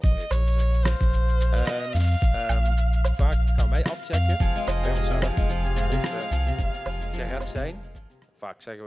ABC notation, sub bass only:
X:1
M:4/4
L:1/16
Q:"Swing 16ths" 1/4=110
K:Fphr
V:1 name="Sub bass" clef=bass
B,,, z B,,,4- B,,, B,,,4- B,,, z2 F,, z | B,,, z B,,,4- B,,, B,,,4- B,,, z2 F,, z | F,,, z F,,,4- F,,, F,,,4- F,,, z2 C,, z | F,,, z F,,,4- F,,, F,,,3 A,,, z4 E,,, |]